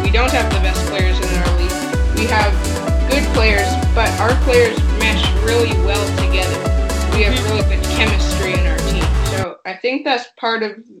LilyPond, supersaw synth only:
\new Staff \with { instrumentName = "Supersaw synth" } { \time 4/4 \key d \major \tempo 4 = 127 <d' fis' cis'' e''>8 <d' fis' cis'' e''>16 r8 <d' fis' cis'' e''>16 <d' fis' cis'' e''>8 <d' fis' cis'' e''>8 <d' fis' cis'' fis''>8. <d' fis' cis'' fis''>16 <d' fis' cis'' fis''>16 <d' fis' cis'' fis''>16 | <g d' e' b'>8 <g d' e' b'>16 r8 <g d' e' b'>16 <g d' e' b'>8 <g d' e' b'>8 <g d' e' b'>8 r16 <g d' e' b'>16 <g d' e' b'>8 | <fis d' e' cis''>8 <fis d' e' cis''>16 r8 <fis d' e' cis''>16 <fis d' e' cis''>8 <fis d' e' cis''>8 <fis d' e' cis''>8 r16 <fis d' e' cis''>16 <fis d' e' cis''>8 | <cis' fis' a' e''>8 <cis' fis' a' e''>16 r8 <cis' fis' a' e''>16 <cis' fis' a' e''>8 <cis' fis' e''>8 <cis' fis' a' e''>8 r16 <cis' fis' a' e''>16 <cis' fis' a' e''>8 |
<d' fis' cis'' e''>8 <d' fis' cis'' e''>16 r8 <d' fis' cis'' e''>16 <d' fis' cis'' e''>8 <cis' g' a' e''>8 <cis' g' a' e''>8 r16 <cis' g' a' e''>16 <cis' g' a' e''>8 | }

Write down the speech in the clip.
We don't have the best players in our league. We have good players, but our players mesh really well together. We Mhm. have really good chemistry in our team. So I think that's part of